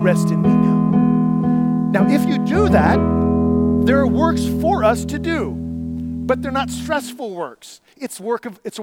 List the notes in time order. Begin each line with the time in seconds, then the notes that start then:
Already playing: E3 G#3 E4
0.44 G#3 B3
0.92 G#3 B3
1.43 B3
1.99 G#3 B3
2.54 E2
2.70 G#3
2.78 B3
2.86 E4
2.93 G#4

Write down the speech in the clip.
rest in me now. Now, if you do that, there are works for us to do but they're not stressful works. It's, work of, it's a